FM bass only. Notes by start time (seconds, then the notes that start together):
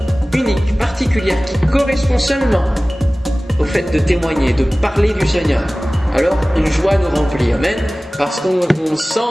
0.22 A#1
0.46 A#1
0.70 F1
0.81 A#1
1.06 A#1
1.30 A#1
1.68 G#1
1.92 A#1
2.17 A#1
2.41 A#1
2.65 F1
2.76 A#1
3.01 A#1
3.25 A#1
3.63 A#1
3.87 C#2
4.12 A#1
4.36 A#1
4.61 F1
4.72 A#1
4.96 A#1
5.20 A#1
5.58 A#1
5.83 C#2
6.07 A#1
6.31 A#1
6.56 F1
6.67 A#1
6.91 A#1
7.15 A#1
7.53 A#1
7.78 C#2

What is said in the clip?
unique, particulière, qui correspond seulement au fait de témoigner, de parler du Seigneur. Alors une joie nous remplit, amen, parce qu'on sent